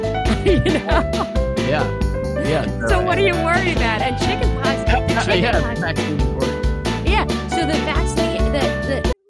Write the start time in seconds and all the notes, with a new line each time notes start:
0.03 G#1 A3 C#4 E4 A4 E5, snare, closed hi-hat, tambourine
0.14 F#5
0.25 G1 G3 B3 D4 G4, kick, snare, closed hi-hat, tambourine
0.47 G3 B3 D4 G4 D5, kick, closed hi-hat, tambourine
0.59 B1
0.68 G3 B3 D4 G4, snare, closed hi-hat, tambourine
0.91 C2 G3 C4 E4 F#4 E5, kick, closed hi-hat, tambourine
0.97 G4
1.02 D2
1.13 snare, closed hi-hat, tambourine
1.35 C2 G3 C4 E4 G4 C5, kick, closed hi-hat, tambourine
1.46 C2
1.56 A1 G3 C4 E4 G4, snare, closed hi-hat, tambourine
1.78 G#1 G3 C4 E4 G4 B4, snare, closed hi-hat, tambourine
2.00 G1 G3 B3 D4 G4, kick, tambourine
2.14 C5
2.22 D2 G3 B3 D4 G4, tambourine
2.36 D5
2.44 B1 G3 B3 D4 G4, tambourine
2.66 B1 G3 B3 D4 G4, tambourine
2.88 A1 A3 C#4 E4 A4 E5, kick, tambourine
3.09 A1 A3 C#4 E4 A4, tambourine
3.24 D5
3.32 D2 A3 D4 E4 F#4, tambourine
3.36 F#5
3.54 A#1 A3 D4 E4 F#4, snare, tambourine
3.67 snare
3.76 A1 A3 C4 E4 A4 C5, kick, snare, crash, tambourine
3.97 A3 C4 E4 G4 B4 G5, closed hi-hat, tambourine
4.10 G1
4.19 A3 C4 E4 A4, snare, closed hi-hat, tambourine
4.24 F#5
4.41 A1 A3 C4 E4 A4, kick, closed hi-hat, tambourine
4.63 A3 C4 E4 G4 A4 E5, snare, closed hi-hat, tambourine
4.85 G1 A3 C4 E4 A4, kick, closed hi-hat, tambourine
5.08 A1 A3 C4 E4 A4, snare, closed hi-hat, tambourine
5.30 G#1 A3 C4 E4 A4, snare, closed hi-hat, tambourine
5.52 G1 B3 D4 G4 A4 D5, kick, snare, closed hi-hat, tambourine
5.74 B3 D4 G4 A4, closed hi-hat, tambourine
5.86 G1
5.96 G2 B3 D4 G4 A4, snare, closed hi-hat, tambourine
6.18 D2 B3 D4 G4 A4, kick, closed hi-hat, tambourine
6.40 B3 D4 G4 A4 B4, snare, closed hi-hat, tambourine
6.63 D2 B3 D4 G4 A4, kick, closed hi-hat, tambourine
6.84 A1 B3 D4 G4 A4, snare, closed hi-hat, tambourine
7.07 D2 A3 D4 F#4 A4, kick, closed hi-hat, tambourine
7.28 F#4 A4 D5, snare, closed hi-hat, tambourine
7.50 A3 D4 E4 F#4 G4 A4 B4 F#5, closed hi-hat, tambourine
7.61 D2
7.72 A3 D4 F#4 A4 B4, snare, closed hi-hat, tambourine
7.95 C2 A3 D4 F#4 A4, kick, closed hi-hat, tambourine
8.16 A3 D4 F#4 A4 E5, snare, closed hi-hat, tambourine
8.37 D2 A3 D4 F#4 A4, kick, closed hi-hat, tambourine
8.60 C2 A3 D4 F#4 A4, snare, closed hi-hat, tambourine
8.64 D5
8.82 D#2 A3 D4 F#4 A4, closed hi-hat, tambourine
9.04 D2 A3 D4 F#4 B4, kick, snare, closed hi-hat, tambourine